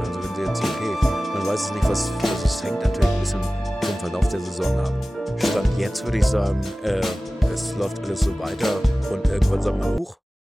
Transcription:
Already playing: F3 A#3 C4 D4 A4 C5 A5 D6
0.04 maracas
0.22 muted upright bass stroke, closed hi-hat, maracas
0.45 A#2 F3 A#3 C4 D4 E4, maracas
0.61 finger snap, snare, closed hi-hat, maracas
0.85 maracas
1.01 F3 A#3 C4 D4 E4, kick, closed hi-hat, maracas
1.24 maracas
1.41 closed hi-hat, maracas
1.65 maracas
1.81 A#1 F3 A#3 C4 D4 E4, kick, closed hi-hat, maracas
2.06 maracas
2.20 A4 E5, finger snap, snare, closed hi-hat, maracas
2.44 kick, maracas
2.61 F3 A#3 C4 D4 A#4, closed hi-hat, maracas
2.84 kick, maracas
3.01 G1 F3 A#3 F4 D5 A5, kick, crash, maracas
3.24 maracas
3.42 closed hi-hat
3.65 maracas
3.82 finger snap, snare, closed hi-hat, maracas
4.05 maracas
4.22 A#3 F4 A4, kick, open hi-hat
4.45 maracas
4.60 C2 D4 A#4, closed hi-hat, maracas
4.85 maracas
5.02 closed hi-hat, maracas
5.14 D4 A#4
5.26 A#1, maracas
5.40 G1 F3 A3 B3 D4 E4 B4, finger snap, snare, closed hi-hat, maracas
5.65 B1, kick, maracas
5.83 closed hi-hat, maracas
6.06 B1, maracas
6.21 C2 D3 A#3 E4 C5, kick, closed hi-hat, maracas
6.45 maracas
6.63 snare, closed hi-hat
6.86 A#1, maracas
7.02 finger snap, snare, closed hi-hat, maracas
7.25 muted upright bass stroke, maracas
7.41 A#1 A#3 D4 E4, kick, open hi-hat
7.65 maracas
7.81 closed hi-hat, maracas
8.05 maracas
8.21 D2, kick, closed hi-hat, maracas
8.45 snare, maracas
8.60 D4 A#4, finger snap, muted upright bass stroke, snare, closed hi-hat, maracas
8.84 C2, kick, maracas
9.02 D4 A#4, closed hi-hat, maracas
9.25 F#1, kick, maracas
9.42 G1 A#2 A#3 F4, kick, closed hi-hat, maracas
9.65 maracas
9.82 G3 A#3 D4 F4 A#4, closed hi-hat

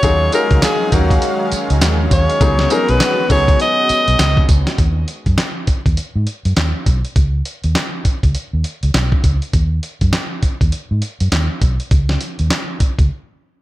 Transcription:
Already playing: C#5
0.03 D#2 D#3 F#3 G#3 C#4 D#4 F4 G#4 F5, kick, closed hi-hat, tambourine
0.32 F#3 C#4 D#4 F4 G#4 A#4, closed hi-hat, tambourine
0.51 C#2, kick, closed hi-hat
0.62 G#4, snare, clap, closed hi-hat, tambourine
0.92 D#2 F#3 C#4 D#4 F#4 A#4 F5, kick, closed hi-hat, tambourine
1.11 kick, closed hi-hat
1.22 closed hi-hat
1.52 muted fingered electric bass stroke, closed hi-hat, tambourine
1.70 C#2, closed hi-hat
1.81 D#2, snare, clap, closed hi-hat, tambourine
2.11 D#2 C#5, kick, closed hi-hat, tambourine
2.30 closed hi-hat
2.41 C#2 F#3 B3 C#4 D#4 F#4 G#4, kick, closed hi-hat, tambourine
2.59 snare
2.70 F#3 B3 C#4 D#4 G#4 A#4, closed hi-hat, tambourine
2.89 B1 B4, closed hi-hat
3.00 snare, clap, closed hi-hat, tambourine
3.30 C#2 F#3 B3 C#4 D#4 G#4 C#5, kick, open hi-hat, tambourine
3.48 kick, closed hi-hat
3.60 D#5, closed hi-hat
3.89 muted fingered electric bass stroke, closed hi-hat, tambourine
4.08 B1, closed hi-hat
4.19 C#2, snare, clap, closed hi-hat, tambourine
4.37 kick
4.49 C#2, kick, closed hi-hat, tambourine
4.67 snare, closed hi-hat
4.78 D#2, kick, closed hi-hat
5.08 closed hi-hat
5.26 F#2, kick, closed hi-hat
5.38 snare, clap, closed hi-hat
5.67 muted fingered electric bass stroke, kick, closed hi-hat
5.86 D#2, kick, closed hi-hat
5.97 muted fingered electric bass stroke, closed hi-hat
6.16 G#2
6.27 closed hi-hat
6.45 F#2, closed hi-hat
6.56 D#2, snare, clap, closed hi-hat
6.86 B1, kick, closed hi-hat
7.05 closed hi-hat
7.16 C#2, kick, closed hi-hat
7.45 closed hi-hat
7.64 D#2, closed hi-hat
7.75 snare, clap, closed hi-hat
8.05 muted fingered electric bass stroke, kick, closed hi-hat
8.23 C#2, kick, closed hi-hat
8.35 muted fingered electric bass stroke, closed hi-hat
8.53 D#2
8.64 closed hi-hat
8.83 C#2, closed hi-hat
8.94 B1, snare, clap, closed hi-hat
9.12 kick
9.24 C#2, kick, closed hi-hat
9.42 closed hi-hat
9.53 D#2, kick, closed hi-hat
9.83 closed hi-hat
10.01 F#2, kick, closed hi-hat
10.13 snare, clap, closed hi-hat
10.43 muted fingered electric bass stroke, kick, closed hi-hat
10.61 D#2, kick, closed hi-hat
10.72 closed hi-hat
10.91 G#2
11.02 closed hi-hat
11.20 F#2, closed hi-hat
11.32 D#2, snare, clap, closed hi-hat
11.62 B1, kick, closed hi-hat
11.80 closed hi-hat
11.91 C#2, kick, closed hi-hat
12.09 snare
12.21 closed hi-hat
12.39 D#2, closed hi-hat
12.50 snare, clap, closed hi-hat
12.80 muted fingered electric bass stroke, kick, closed hi-hat
12.99 C#2, kick, closed hi-hat

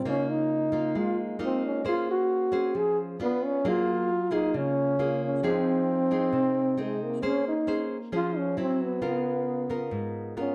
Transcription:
0.05 C#3 A#3 C#4 D#4 F4
0.30 D#4
0.72 A#3 D#4 F4
0.95 G#3 F4
1.39 A#3 D#4 F4
1.45 C4
1.66 C#4
1.85 A#3 C#4 G#4 C5
1.89 F4
2.11 F#4
2.52 C#4 G#4 C5
2.75 F3 G#4
3.20 B3 D4 F4
3.45 C#4
3.65 F#3 A#3 F4 G#4
4.31 A#3 D#4 F4 G#4
4.54 C#3 C#4
4.99 A#3 F4 G#4
5.24 C#4
5.43 F3 C4 D#4 G#4
6.11 C4 D#4 G#4
6.33 C3
6.77 C4 D#4 G#4
6.82 G#3
7.04 A#3
7.22 A#3 C#4 G#4 C5
7.48 D#4
7.67 C#4 G#4 C5
8.12 F3 C#4 F4 G#4 C5
8.38 C#4
8.57 F#3 C4 E4
8.83 B3
9.02 C#3 B3 F4 A#4
9.70 B3 F4 A#4
9.91 G#2
10.37 B3 C#4 F4 A#4

